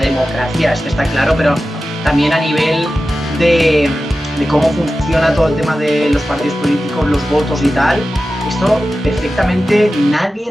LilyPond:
<<
  \new Staff \with { instrumentName = "Felt piano" } { \time 4/4 \key d \mixolydian \tempo 4 = 118 <b' e''>2 r2 | a''16 b''16 a''16 a''16 b''16 a''16 d'''4 r4. | r4. e''16 a''8 <cis'' d''>8 <gis' a'>4 <ais' b'>16~ | <ais' b'>8 <fis' b'>2. r8 |
<ais'' b''>16 ais''16 a''16 b''16 b'16 a'16 r16 a'16 b'2 | }
  \new Staff \with { instrumentName = "Tonewheel organ" } { \time 4/4 \key d \mixolydian <b e' a' b'>1 | <a d' fis' a'>1~ | <a d' fis' a'>1 | <b dis' fis' b'>1~ |
<b dis' fis' b'>1 | }
  \new Staff \with { instrumentName = "Overdriven electric guitar" } { \clef bass \time 4/4 \key d \mixolydian <a, e a>2.~ <a, e a>8 <a, e a>8 | <d a d'>2.~ <d a d'>8 <d a d'>8 | <d a d'>2.~ <d a d'>8 <d a d'>8 | <b, fis b>2.~ <b, fis b>8 <b, fis b>8 |
<b, fis b>2.~ <b, fis b>8 <b, fis b>8 | }
  \new Staff \with { instrumentName = "Distorted electric guitar" } { \clef bass \time 4/4 \key d \mixolydian <a, e a>8 <a, e>8 <a, e>8 <a, e>8 <a, e a>8 <a, e>8 <a, e>8 <a, e>8 | <d a d'>8 <d a>8 <d a>8 <d a>8 <d a d'>8 <d a>8 <d a>8 <d a>8 | <d a d'>8 <d a>8 <d a>8 <d a>8 <d a d'>8 <d a>8 <d a>8 <d a>8 | <b, fis b>8 <b, fis>8 <b, fis>8 <b, fis>8 <b, fis b>8 <b, fis>8 <b, fis>8 <b, fis>8 |
<b, fis b>8 <b, fis>8 <b, fis>8 <b, fis>8 <b, fis b>8 <b, fis>8 <b, fis>8 <b, fis>8 | }
  \new Staff \with { instrumentName = "Fingered electric bass" } { \clef bass \time 4/4 \key d \mixolydian a,,4.~ a,,16 a,,16 a,,8 e,8 r4 | d,8 r4 r16 a,,16 d,2 | d,4.~ d,16 d,16 d,8 a,,8 r4 | b,,8 r4 r16 fis,16 b,,2 |
b,,4.~ b,,16 b,,16 b,,8 fis,8 r4 | }
  \new DrumStaff \with { instrumentName = "Drums" } \drummode { \time 4/4 <bd cymr>8 cymr8 <cymr sn>8 cymr16 bd16 <bd cymr>8 <bd cymr>8 <cymr sn>8 cymr8 | <bd cymr>8 cymr8 <cymr sn>8 cymr16 bd16 <bd cymr>16 sn16 cymr8 <cymr sn>8 cymr8 | <bd cymr>8 cymr8 <cymr sn>8 cymr16 bd16 <bd cymr>8 <bd cymr>8 <cymr sn>8 cymr16 sn16 | <bd cymr>8 cymr8 <cymr sn>8 cymr16 bd16 <bd cymr>8 cymr8 <cymr sn>8 cymr8 |
<bd cymr>8 cymr8 <cymr sn>8 cymr16 bd16 <bd cymr>16 sn16 <bd cymr>8 <cymr sn>8 cymr8 | }
>>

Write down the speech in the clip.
democracia, es que está claro, pero también a nivel de, cómo funciona todo el tema de los partidos políticos, los votos y tal, esto perfectamente nadie